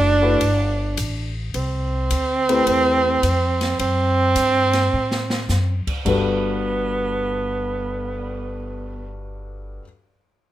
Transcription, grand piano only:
Already playing: A3 D4 E4 F#4 B4
0.22 A3 D4 E4 F#4 B4
2.49 A3 C4 E4 G4 B4
6.05 G2 G3 F#4 A4 B4

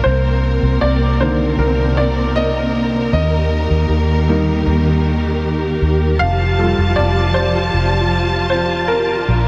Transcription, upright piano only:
0.04 C5
0.81 D5
1.20 D3 D#3 A#3 C5
1.59 A#4
1.97 D5
2.36 D#5
3.13 D#5
4.28 G3 A#3 D#4
6.19 F5
6.59 G3 F4 A4
6.96 D5
7.34 C5
8.50 C5
8.88 A#4

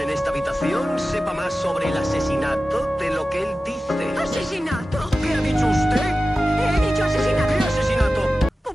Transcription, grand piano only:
Already playing: C#2 G#2 F3 C#4 D#4 G#4
0.61 F3 C#4 D#4 F4
1.83 C#2 G#2 F3 C#4 D#4 A#4
3.89 F3 C#4 D#4 G#4
5.12 G#2 D#3 C4 D#4 G#4
7.17 C4 D#4 G#4
8.41 A2 E3 B3 C#4 E4 A4 C#5

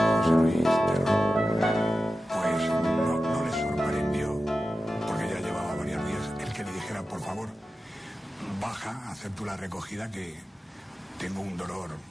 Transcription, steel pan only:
1.36 E5
1.63 F#5
2.44 E5
2.53 E5
2.60 E5
2.69 E5
2.75 E5
2.83 E5
2.98 C#5
3.07 C#5
3.14 C#5
3.22 C#5
3.29 C#5
3.36 C#5
3.53 F5
3.79 E5
5.69 E5
5.97 F#5
6.05 F#5
6.12 F#5
6.21 F#5
6.29 F#5
6.36 F#5
6.43 F#5
6.52 F#5
6.59 F#5
6.67 F#5
6.80 B5
7.22 A5
7.63 F#5
7.92 G#5
7.99 G#5
8.06 G#5
8.14 G#5
8.21 G#5
8.28 G#5
8.36 G#5
8.43 G#5
8.51 G#5
8.59 G#5
8.66 G#5
8.74 G#5
8.81 G#5
8.88 G#5
8.96 G#5
9.03 G#5
9.10 G#5
9.18 G#5
9.25 G#5
9.33 G#5

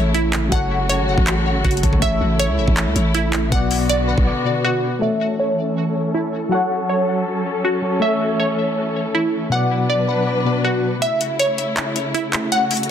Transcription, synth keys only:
Already playing: A3 A4 C#5 E5
0.49 F#3 F#4 A4
0.55 C#5
1.82 F#3 F#4 A4 C#5
1.99 A3 A4 C#5
2.05 E5
3.49 B2 B3 F#4
3.55 D5
4.08 B4
4.27 D5
4.44 B2 B3 F#4 D5
4.65 F#5
4.99 A3 A4 C#5
5.05 E5
6.49 F#3 F#4 A4
6.55 C#5
7.82 F#3 F#4 A4 C#5
7.99 A3 A4 C#5
8.05 E5
9.49 B2 B3 F#4
9.55 D5
10.08 B4
10.27 D5
10.44 B2 B3 F#4 D5
10.65 F#5

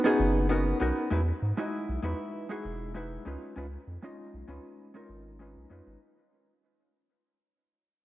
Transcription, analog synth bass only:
0.20 F#1
0.81 B1
1.12 E2
1.42 G#2
1.89 B1
2.03 E2
2.65 E1
3.26 C#2
3.57 C#2
3.87 F2
4.34 B1
4.48 C#2
5.10 G#1
5.56 B1
5.71 F2
5.87 G#1

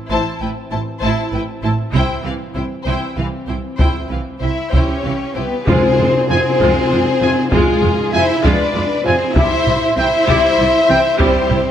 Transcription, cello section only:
0.10 A2
0.41 A2
0.72 A2
1.02 A2
1.33 A2
1.63 A2
1.95 C3
2.25 C3
2.55 C3
2.87 C3
3.17 C3
3.48 C3
3.79 C3
4.10 C3
4.42 C3 E4
4.73 C3 C#4
5.04 C3
5.36 C3 B3
5.68 C4
6.29 C4
7.52 G#3
8.14 E4
8.44 D4
9.05 C4
9.35 E4
9.98 E4
11.20 C4

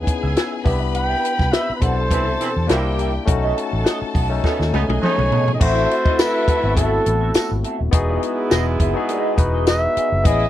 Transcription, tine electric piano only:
Already playing: B3 C#4 D#4 E4 G#4 B4
0.64 B3 D4 E4 G4
1.80 B2 D4 E4 A4
2.67 A#3 D4 E4 F#4
2.76 G4
3.25 A3 C#4 D#4 F#4
4.29 A3 C#4 D#4 A4
5.59 A3 C4 E4 F#4
6.63 B3 C4 E4 F#4
7.91 B3 D#4 F#4 G#4
8.94 B3 D#4 F#4 G#4
9.36 B3 D#4 F#4 B4
10.24 B3 C4 E4 G#4
10.31 C#4

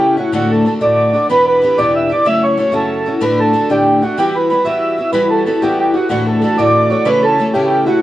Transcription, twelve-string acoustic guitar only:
Already playing: C#3 E3 A3 C#4 E4
0.17 A3 C#4 E4
0.32 D2 A2 D3 A3 D4 F#4
0.65 D3 A3 D4 F#4
0.81 D2 A2 D3 A3 D4 F#4
1.13 D3 A3 D4 F#4
1.30 E2 B2 E3 B3 D4 G4
1.62 E3 B3 D4 G4
1.78 E2 B2 E3 B3 D4 G4
2.09 E3 B3 D4 G4
2.25 F#2 C#3 A3 C#4 E4 F#4
2.58 A3 C#4 E4 F#4
2.72 F#2 C#3 A3 C#4 E4 F#4
3.06 A3 C#4 E4 F#4
3.20 D2 A2 D3 A3 D4 F#4
3.53 D3 A3 D4 F#4
3.70 D2 A2 D3 A3 D4
4.02 D3 A3 D4 F#4
4.17 E3 G3 B3 E4 F#4
4.50 G3 B3 E4 F#4
4.65 E3 G3 B3 E4 F#4
4.98 B3 E4 F#4
5.13 E3 G3 B3 E4 F#4
5.46 G3 B3 E4 F#4
5.62 E3 G3 B3 E4 F#4
5.94 B3 E4 F#4
6.09 D2 A2 E3 A3 D4 F#4
6.42 E3 A3 D4 F#4
6.58 D2 A2 E3 A3 D4 F#4
6.90 E3 A3 D4 F#4
7.05 C#3 E3 A3 C#4 E4
7.39 E3 A3 C#4 E4
7.54 C#3 E3 A3 C#4 E4
7.87 A3 C#4 E4

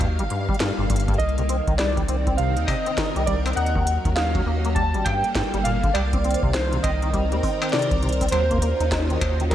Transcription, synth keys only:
Already playing: F5
1.18 D#5
1.78 D5
2.37 F5
2.67 D#5
3.26 D5
3.56 F#5
4.15 F5
4.75 A5
5.04 G5
5.64 F5
5.94 D5
6.53 C5
6.83 D#5
7.72 D5
8.31 C5
9.50 A#4

